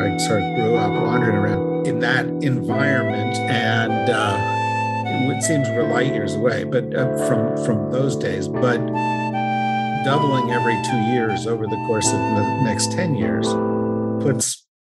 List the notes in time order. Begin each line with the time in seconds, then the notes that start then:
Already playing: E3 B3 D4 F#4 A4 F#5
0.73 E3 B3 D4 F#4 B4
0.95 E3 B3 D4 F#4 A#4
1.05 B4
2.68 A2 A3 C4 G4 B4
2.73 E5
3.10 F#5
3.85 A2 A3 C4 G4 C5 G5
3.96 D5
4.20 G#5
4.28 A5
5.05 F#5
5.42 E5
5.80 D3 A3 E4 F4 C5
5.89 F#4
6.96 D3 A3 E4 F#4
7.00 C5
7.19 D3 A3 E4 F#4 D5
8.53 B2 A3 D#4 G4 D5
8.94 A5
9.33 G5
10.08 B2 A3 D#4 G4 B5
10.12 D#5
10.18 F5
10.49 A5
10.89 G5
11.28 G5
11.67 A5
12.04 A2 A3 C4 G4 B4
13.20 A2 A3 C4 G4 D5
13.43 A2 A3 B3 G4 B4
13.51 C4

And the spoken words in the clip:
I sort of grew up wandering around in that environment, and uh, it, it, seems we're light years away, but uh, from from those days. But doubling every two years over the course of the next ten years puts